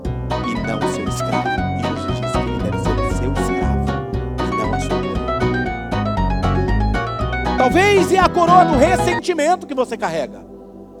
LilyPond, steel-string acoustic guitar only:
\new Staff \with { instrumentName = "Steel-string acoustic guitar" } { \time 4/4 \key b \major \tempo 4 = 235 << { r4 <fis b dis' fis'>4 r4 <fis b dis' fis'>4 | r4 <fis b dis' fis'>8 <dis' fis'>8 r4 <fis b dis' fis'>4 | r4 <fis b dis' fis'>4 r4 <fis b dis' fis'>4 | r4 <fis ais cis' fis'>8 <cis' fis'>8 r2 |
r4 <fis b dis' fis'>4 r4 <fis b dis' fis'>4 | r4 <fis b dis' fis'>4 r2 | r4 <fis ais cis' fis'>8 <cis' fis'>8 r2 | r4 <fis b dis' fis'>4 r4 <fis b dis' fis'>8 <dis' fis'>8 |
r4 <e gis b e'>4 r2 | } \\ { b,2 fis,2 | b,2 fis,2 | b,2 fis,2 | fis,2 gis,4 ais,4 |
b,2 fis,2 | b,2 ais,4 gis,4 | fis,2 gis,4 ais,4 | b,2 fis,2 |
e,2 gis,4 ais,4 | } >> }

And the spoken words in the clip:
e não o seu escravo. E Jesus disse que ele deve ser o seu escravo e não a sua coroa. Talvez é a coroa do ressentimento que você carrega.